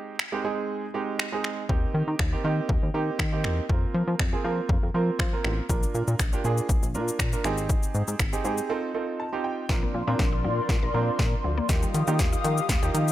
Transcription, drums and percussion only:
0.19 finger snap loud
1.19 finger snap loud
1.44 finger snap medium
1.69 kick loud
2.19 finger snap loud
2.19 kick loud
2.69 kick loud
3.19 finger snap loud
3.19 kick loud
3.44 finger snap medium
3.69 kick loud
4.19 finger snap loud
4.19 kick loud
4.69 kick loud
5.19 finger snap loud
5.19 kick loud
5.45 finger snap medium
5.70 kick loud
5.70 shaker medium
5.83 shaker medium
5.95 shaker soft
6.08 shaker medium
6.19 finger snap loud
6.19 kick loud
6.19 shaker medium
6.33 shaker soft
6.45 shaker medium
6.58 shaker medium
6.69 kick loud
6.69 shaker medium
6.83 shaker medium
6.95 shaker medium
7.08 shaker medium
7.19 finger snap loud
7.19 kick loud
7.19 shaker medium
7.33 shaker soft
7.44 finger snap medium
7.44 shaker soft
7.58 shaker medium
7.69 kick loud
7.69 shaker medium
7.83 shaker medium
7.95 shaker soft
8.08 shaker medium
8.19 finger snap loud
8.19 kick loud
8.19 shaker medium
8.33 shaker soft
8.45 shaker medium
8.58 shaker medium
9.69 kick loud
9.69 snare medium
10.19 kick loud
10.19 snare medium
10.69 kick loud
10.69 snare medium
11.19 kick loud
11.19 snare medium
11.69 kick loud
11.69 snare medium
11.69 closed hi-hat medium
11.69 shaker medium
11.83 shaker medium
11.94 closed hi-hat soft
11.94 shaker soft
12.07 shaker medium
12.19 kick loud
12.19 snare medium
12.19 closed hi-hat medium
12.19 shaker medium
12.33 shaker soft
12.45 closed hi-hat medium
12.45 shaker medium
12.58 shaker medium
12.69 kick loud
12.69 snare medium
12.69 closed hi-hat medium
12.69 shaker medium
12.83 shaker medium
12.95 closed hi-hat medium
12.95 shaker medium
13.08 shaker medium

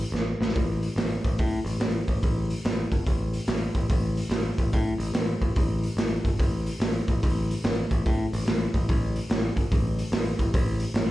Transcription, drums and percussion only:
0.15 snare medium
0.41 snare medium
0.49 snare medium
0.55 kick loud
0.55 open hi-hat medium
0.83 open hi-hat medium
0.98 snare loud
0.98 open hi-hat medium
1.24 kick medium
1.24 open hi-hat medium
1.39 kick loud
1.39 open hi-hat medium
1.66 open hi-hat medium
1.81 snare loud
1.81 open hi-hat medium
2.08 kick medium
2.08 open hi-hat medium
2.23 kick loud
2.23 open hi-hat medium
2.50 open hi-hat medium
2.65 snare loud
2.65 open hi-hat medium
2.92 kick medium
2.92 open hi-hat medium
3.07 kick loud
3.07 open hi-hat medium
3.34 open hi-hat medium
3.48 snare loud
3.48 open hi-hat medium
3.75 kick medium
3.75 open hi-hat medium
3.90 kick loud
3.90 open hi-hat medium
4.17 open hi-hat medium
4.31 snare loud
4.31 open hi-hat medium
4.58 kick medium
4.58 open hi-hat medium
4.73 kick loud
4.73 open hi-hat medium
5.00 open hi-hat medium
5.14 snare loud
5.14 open hi-hat medium
5.42 kick medium
5.42 open hi-hat soft
5.56 kick loud
5.56 open hi-hat medium
5.83 open hi-hat medium
5.98 snare loud
5.98 open hi-hat medium
6.25 kick medium
6.25 open hi-hat medium
6.39 kick loud
6.39 open hi-hat medium
6.66 open hi-hat medium
6.81 snare loud
6.81 open hi-hat medium
7.08 kick medium
7.08 open hi-hat medium
7.23 kick loud
7.23 open hi-hat medium
7.51 open hi-hat medium
7.64 snare loud
7.64 open hi-hat medium
7.91 kick medium
7.91 open hi-hat medium
8.06 kick loud
8.06 open hi-hat medium
8.33 open hi-hat medium
8.47 snare loud
8.47 open hi-hat medium
8.74 kick medium
8.74 open hi-hat medium
8.89 kick loud
8.89 open hi-hat medium
9.16 open hi-hat medium
9.31 snare loud
9.31 open hi-hat medium
9.57 kick medium
9.57 open hi-hat medium
9.72 kick loud
9.72 open hi-hat medium
9.99 open hi-hat medium
10.13 snare loud
10.13 open hi-hat medium
10.39 kick medium
10.39 open hi-hat medium
10.54 kick loud
10.54 open hi-hat medium
10.80 open hi-hat medium
10.95 snare loud
10.95 open hi-hat medium

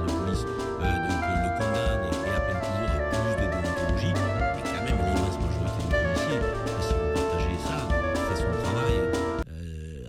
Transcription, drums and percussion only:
0.08 snare loud
0.33 kick medium
0.46 snare soft
0.59 snare medium
0.85 kick medium
1.09 snare medium
1.35 kick medium
1.35 snare soft
1.60 snare medium
1.73 snare medium
1.86 kick medium
2.12 snare loud
2.25 snare soft
2.37 kick medium
2.50 snare soft
2.62 snare medium
2.87 kick medium
2.87 snare soft
3.13 snare loud
3.38 kick medium
3.51 snare soft
3.64 snare medium
3.77 snare medium
3.89 kick medium
4.15 snare medium
4.40 kick medium
4.53 snare soft
4.65 snare medium
4.90 kick medium
5.16 snare loud
5.41 kick medium
5.41 snare soft
5.54 snare soft
5.66 snare soft
5.79 snare medium
5.91 kick medium
5.91 crash medium
6.16 snare loud
6.29 snare soft
6.41 kick medium
6.41 snare soft
6.54 snare soft
6.66 snare medium
6.90 kick medium
6.90 snare soft
7.16 snare loud
7.28 snare soft
7.40 kick medium
7.53 snare soft
7.65 snare medium
7.78 snare medium
7.90 kick medium
7.90 snare soft
8.15 snare medium
8.27 snare soft
8.40 kick medium
8.52 snare soft
8.64 snare medium
8.89 kick medium
8.89 snare soft
9.13 snare loud
9.38 kick medium
9.38 snare soft

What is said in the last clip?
de police le condamnent et, et appellent toujours à plus de déontologie. Mais quand même, l'immense majorité des policiers, je sais pas si vous partagez ça, mais fait son travail euh,